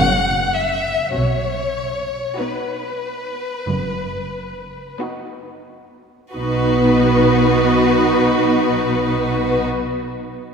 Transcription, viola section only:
0.00 0.86 A#3 soft
0.00 0.85 C#4 soft
2.39 3.37 B3 soft
2.39 3.38 D#4 soft
4.99 6.05 B3 soft
4.99 6.05 D#4 soft
6.34 9.67 B3 soft
6.34 9.66 D#4 medium

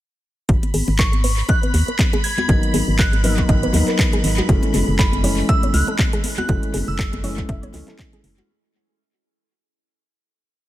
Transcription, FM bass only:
0.49 0.58 G#1 loud
0.74 0.83 G#1 medium
0.88 1.42 G#1 medium
1.74 1.83 D#2 medium
2.49 2.58 G#1 loud
2.74 2.83 G#1 medium
2.88 3.42 G#1 medium
3.49 3.66 G#1 loud
3.74 3.83 D#2 medium
4.24 4.41 G#1 medium
4.49 4.58 F#1 loud
4.74 4.83 F#1 medium
4.88 5.42 F#1 medium
5.74 5.83 C#2 medium
6.49 6.58 F#1 loud
6.74 6.83 F#1 medium
6.88 7.42 F#1 medium
7.49 7.66 F#1 medium
7.74 7.83 C#2 medium
8.24 8.41 F#1 medium

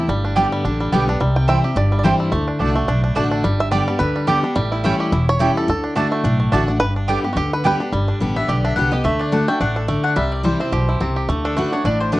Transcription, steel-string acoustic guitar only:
0.09 0.62 G2 medium
0.36 0.63 D3 loud
0.36 0.63 G3 medium
0.36 0.64 B3 medium
0.36 0.64 G4 loud
0.65 0.91 D3 medium
0.92 1.07 D3 loud
0.92 1.08 G3 loud
0.92 1.08 B3 loud
0.92 1.06 G4 loud
1.08 1.20 B3 medium
1.08 1.20 G4 medium
1.20 1.74 C3 medium
1.48 1.63 E3 medium
1.48 1.63 G3 loud
1.48 1.64 C4 medium
1.48 1.62 E4 loud
1.63 1.76 C4 soft
1.63 1.76 E4 medium
1.76 2.30 G2 loud
2.04 2.31 E3 medium
2.04 2.31 G3 loud
2.04 2.32 C4 loud
2.04 2.32 E4 loud
2.32 2.59 D3 medium
2.60 2.75 D3 medium
2.60 2.75 A3 medium
2.60 2.76 D4 loud
2.60 2.74 F#4 loud
2.75 2.88 D4 soft
2.75 2.88 F#4 medium
2.89 3.42 A2 medium
3.16 3.43 D3 medium
3.16 3.43 A3 medium
3.16 3.43 D4 loud
3.16 3.43 F#4 loud
3.44 3.98 G2 medium
3.72 3.87 D3 medium
3.72 3.87 G3 medium
3.72 3.88 B3 loud
3.72 3.87 G4 medium
3.88 4.01 B3 soft
3.88 4.00 G4 medium
4.00 4.26 D3 medium
4.27 4.43 D3 loud
4.27 4.43 G3 medium
4.27 4.43 B3 loud
4.27 4.42 G4 loud
4.43 4.56 B3 medium
4.43 4.55 G4 medium
4.55 5.09 A2 loud
4.84 5.11 E3 medium
4.84 5.11 G3 loud
4.84 5.11 C#4 loud
4.84 5.12 E4 loud
5.12 5.66 E2 loud
5.39 5.66 E3 medium
5.39 5.67 G3 loud
5.39 5.67 C#4 loud
5.39 5.68 E4 medium
5.68 5.94 D3 loud
5.95 6.23 D3 medium
5.95 6.23 A3 medium
5.95 6.23 D4 medium
5.95 6.24 F#4 loud
6.25 6.78 A2 loud
6.52 6.67 D3 medium
6.52 6.68 A3 medium
6.52 6.68 D4 loud
6.52 6.67 F#4 loud
6.68 6.81 D4 medium
6.68 6.80 F#4 medium
6.81 7.34 G2 medium
7.08 7.23 D3 medium
7.08 7.23 G3 medium
7.08 7.24 B3 medium
7.08 7.22 G4 loud
7.24 7.37 B3 soft
7.24 7.36 G4 medium
7.36 7.63 D3 loud
7.64 7.79 D3 medium
7.64 7.80 G3 loud
7.64 7.80 B3 loud
7.64 7.79 G4 loud
7.80 7.93 B3 medium
7.80 7.92 G4 medium
7.93 8.46 G2 medium
8.20 8.35 D3 medium
8.20 8.36 G3 medium
8.20 8.36 B3 loud
8.20 8.35 G4 medium
8.36 8.48 G4 medium
8.49 8.76 D3 medium
8.77 8.92 D3 medium
8.77 8.92 G3 medium
8.77 8.92 B3 loud
8.77 8.91 G4 loud
8.92 9.05 B3 medium
8.92 9.04 G4 medium
9.05 9.31 D3 medium
9.32 9.47 D3 medium
9.32 9.47 A3 medium
9.32 9.48 D4 medium
9.32 9.47 F#4 medium
9.48 9.61 D4 soft
9.48 9.60 F#4 medium
9.61 9.88 A2 medium
9.88 10.15 D3 loud
10.16 10.70 C3 medium
10.43 10.59 E3 medium
10.43 10.59 G3 medium
10.43 10.60 C4 medium
10.43 10.58 E4 medium
10.60 10.73 C4 soft
10.60 10.72 E4 medium
10.72 10.99 B2 loud
11.00 11.27 C3 loud
11.29 11.55 D3 medium
11.57 11.72 D3 medium
11.57 11.72 A3 medium
11.57 11.72 D4 medium
11.57 11.71 F#4 loud
11.72 11.85 D4 soft
11.72 11.84 F#4 medium
11.85 12.19 A2 medium
12.12 12.19 D3 medium
12.12 12.19 A3 loud
12.12 12.19 D4 loud
12.12 12.19 F#4 medium

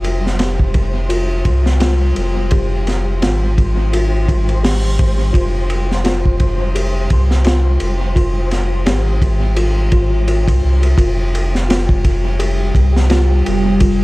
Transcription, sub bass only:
0.00 1.43 F1 loud
1.46 2.13 C2 medium
2.17 3.25 F1 medium
3.23 5.32 G#1 medium
5.35 7.08 F1 loud
7.11 7.78 C2 medium
7.81 8.89 F1 loud
8.87 10.47 G#1 medium
10.48 10.61 C2 medium
10.64 10.95 C2 loud
10.98 12.72 F1 loud
12.75 13.43 C2 medium
13.48 14.04 F1 medium

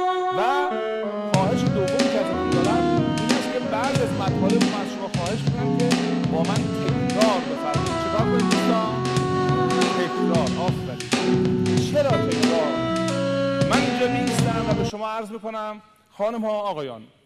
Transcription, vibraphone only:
1.34 1.60 F#3 medium
1.34 1.60 A3 medium
1.34 1.60 B3 medium
1.34 1.60 E4 medium
1.34 1.60 G#4 medium
2.31 2.57 G3 medium
2.31 2.57 B3 medium
2.31 2.58 C#4 medium
2.31 2.58 D#4 medium
2.31 2.58 A#4 medium
2.64 3.05 G3 medium
2.64 3.06 B3 soft
2.64 3.06 C#4 medium
2.64 3.06 D#4 medium
2.64 3.06 A#4 medium
4.27 4.53 F#3 medium
4.27 4.53 G#3 medium
4.27 4.53 B3 medium
4.27 4.54 D4 medium
4.27 4.54 G#4 medium
5.57 6.51 F3 medium
5.57 6.51 A3 medium
5.57 6.51 B3 medium
5.57 6.52 C#4 medium
5.57 6.52 G#4 medium
8.18 8.68 F#3 medium
8.18 8.68 A3 medium
8.18 8.69 B3 medium
8.18 8.69 E4 medium
8.18 8.69 G#4 medium
9.49 9.75 F#3 medium
9.49 9.75 A3 medium
9.49 9.75 B3 medium
9.49 9.75 E4 medium
9.49 9.75 B4 medium
10.14 10.40 F#3 medium
10.14 10.40 A3 medium
10.14 10.40 B3 medium
10.14 10.41 E4 medium
10.14 10.41 G#4 medium
11.12 11.77 F#3 medium
11.12 11.78 A3 medium
11.12 11.78 B3 medium
11.12 11.78 E4 medium
11.12 11.79 F#4 medium
12.09 12.51 B3 medium
12.09 12.51 C#4 medium
12.09 12.51 E4 medium
12.09 12.51 G#4 medium
12.09 12.52 A4 medium
14.38 14.64 G3 medium
14.38 14.64 C4 medium
14.38 14.64 D4 medium
14.38 14.64 E4 medium
14.38 14.65 A#4 medium

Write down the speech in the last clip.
و خواهش دومی که ازتون دارم این است که بعض از مطالب من از شما خواهش می‌کنم که با من تکرار بفرمایید. چیکار کنید دوستان؟ تکرار, تکرار. آفرین. چرا تکرار؟ من اینجا میستم و به شما عرض می‌کنم خانم ها آقایان